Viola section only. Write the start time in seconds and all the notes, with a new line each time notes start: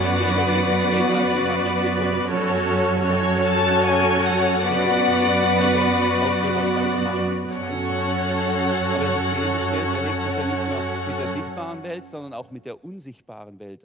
0.02 B3 F#4
2.30 C#4 F#4
3.05 C#4 F#4
4.66 B3 F#4
7.51 C#4 F#4